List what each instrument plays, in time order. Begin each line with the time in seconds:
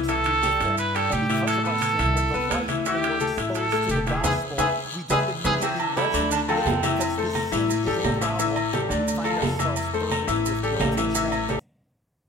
Already playing: upright bass C2
0.08 grand piano E3 E4 E5, trumpet A4, high conga, high timbale, long guiro, maracas
0.26 high conga, high timbale, maracas
0.43 grand piano G3 G4 G5, high conga, short guiro, maracas
0.60 upright bass G2, grand piano E4 E5 E6, high conga, high timbale, short guiro, maracas
0.77 trumpet B4, high conga, high timbale, long guiro, maracas
0.95 grand piano G3 G4 G5, trumpet A4, high conga, high timbale, maracas
1.12 upright bass A2, trumpet G4, high conga, short guiro, maracas
1.29 grand piano E3 E4 E5, high conga, high timbale, short guiro, maracas
1.47 trumpet A4, high timbale, long guiro, maracas
1.64 grand piano B3 B4 B5, trumpet A4, high conga, maracas
1.81 high conga, high timbale, short guiro, maracas
1.98 upright bass C2, grand piano E4 E5 E6, high conga, high timbale, short guiro, maracas
2.17 long guiro, maracas
2.34 upright bass C2, grand piano B3 B4 B5, maracas
2.51 upright bass D2, high conga, high timbale, low timbale, short guiro, maracas
2.68 grand piano E3 E4 E5, high conga, high timbale, short guiro, maracas
2.86 grand piano E3 E4 E5, trumpet G4, high timbale, long guiro, maracas
3.03 high conga, high timbale, maracas
3.20 grand piano A3 A4 A5, high conga, short guiro, maracas
3.37 upright bass A1, grand piano E4 E5 E6, high conga, high timbale, short guiro, maracas
3.55 trumpet A4, high conga, high timbale, long guiro, maracas
3.72 grand piano A3 A4 A5, high conga, high timbale, maracas
3.89 upright bass E1, trumpet G4, high conga, short guiro, maracas
4.06 grand piano E3 E4 E5, trumpet G#4, high conga, high timbale, short guiro, maracas
4.24 upright bass E2, grand piano G#4 B4 E5, trumpet G#4, high conga, high timbale, long guiro, maracas
4.58 upright bass E2, grand piano G#4 B4 E5, trumpet G#4, high conga, high timbale, long guiro, maracas
5.10 upright bass E2, grand piano G#4 B4 E5, trumpet G#4, high conga, high timbale, long guiro, maracas
5.44 upright bass E2, grand piano G#4 B4 E5, trumpet G#4, high conga, high timbale, long guiro, maracas
5.62 grand piano E3 E4 E5, baritone saxophone C4, high conga, low agogo, long guiro, maracas
5.80 baritone saxophone D4, high conga, low agogo, maracas
5.96 grand piano G3 G4 A4, baritone saxophone E4, high conga, low timbale, short guiro, maracas
6.14 upright bass D2, grand piano D3 D4 D5, high conga, low agogo, short guiro, maracas
6.31 baritone saxophone D4, high conga, low agogo, long guiro, maracas
6.48 grand piano F3 F4 A4, baritone saxophone C4, high conga, low agogo, maracas
6.65 upright bass F2, high conga, low timbale, short guiro, maracas
6.83 grand piano E3 E4 E5, high conga, low agogo, short guiro, maracas
7.00 high conga, low agogo, long guiro, maracas
7.18 grand piano A3 A4 C5, high conga, maracas
7.35 high conga, low timbale, low agogo, short guiro, maracas
7.52 upright bass A1, grand piano E3 E4 E5, high conga, short guiro, maracas
7.69 high conga, low agogo, long guiro, maracas
7.87 upright bass G1, grand piano G3 G4 A4, high conga, low agogo, maracas
8.04 upright bass A1, high conga, low timbale, low agogo, short guiro, maracas
8.21 grand piano E3 E4 E5, high conga, short guiro, maracas
8.39 grand piano E3 E4 E5, high conga, low agogo, long guiro, maracas
8.56 high conga, low agogo, maracas
8.73 grand piano G3 G4 A4, high conga, low timbale, short guiro, maracas
8.90 upright bass D2, grand piano D3 D4 D5, high conga, low agogo, short guiro, maracas
9.08 high conga, low agogo, long guiro, maracas
9.24 grand piano F3 F4 A4, high conga, low agogo, maracas
9.42 upright bass F2, high conga, low timbale, short guiro, maracas
9.59 grand piano E3 E4 E5, high conga, low agogo, short guiro, maracas
9.76 low agogo, long guiro, maracas
9.93 grand piano A3 A4 C5, high conga, maracas
10.11 high conga, low timbale, low agogo, short guiro, maracas
10.27 upright bass A1, grand piano E3 E4 E5, high conga, short guiro, maracas
10.45 high conga, low agogo, long guiro, maracas
10.62 grand piano G3 G4 A4, high conga, low agogo, maracas
10.79 upright bass A1, high conga, low timbale, low agogo, short guiro, maracas
10.97 grand piano E3 E4 E5, high conga, short guiro, maracas
11.14 grand piano E3 E4 E5, high conga, low agogo, long guiro, maracas
11.32 high conga, low agogo, maracas
11.49 grand piano G3 G4 A4, high conga, low timbale, short guiro, maracas